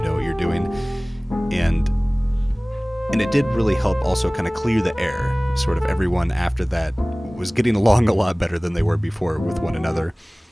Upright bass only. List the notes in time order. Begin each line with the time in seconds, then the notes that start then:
Already playing: A1
0.16 F1
0.45 D1
0.74 E1
1.61 F1
2.50 A1
3.40 B1
4.28 D2
5.18 C2
6.08 B1
6.98 D2
7.89 E2
8.78 G#2
9.69 A2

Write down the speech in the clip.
know what you're doing, and and it did really help also kind of clear the air. Sort of everyone after that was getting along a lot better than they were before with one another.